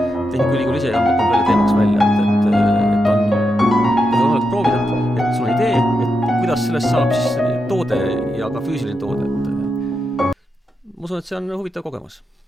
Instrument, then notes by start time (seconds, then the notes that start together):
grand piano
Already playing: F2 C#4 F4 D#5
0.14 F2
0.39 F1 F2 C#5
0.67 F2
0.93 F2 F5
1.06 F#5
1.19 F2 A#5
1.33 G#5
1.46 G#1 G#2 C#4 F4 B5
1.74 G#2
2.00 G#2 G#5
2.28 G#2
2.53 G#1 G#2 F5
2.80 G#2
3.05 G#2 D#5
3.32 G#2 C#5
3.59 A#1 A#2 C#4 F#4 C#6
3.71 B5
3.84 A#2 A#5
3.97 G#5
4.12 A#2 A#5
4.40 A#2
4.64 B1 B2 D#4 G#4 G#5
4.92 B2
5.19 B2 F#5
5.48 B2 F5
5.73 A#1 A#2 C#4 F#4 A#5
6.03 A#2
6.22 G#5
6.28 A#2 F#5
6.56 A#2
6.83 B1 B2 B3 F#4 F5
6.97 C#5
7.11 B2 D#5
7.25 C#5
7.39 B2 D#5
7.67 B2
7.92 C#2 C#3 A#3 F#4 C#5
8.23 C#3
8.50 C#3
8.79 C#3
9.08 C#2 C#3 G#3 G#4
9.34 C#3
9.63 C#3
9.92 C#3
10.19 F#2 C#5 C#6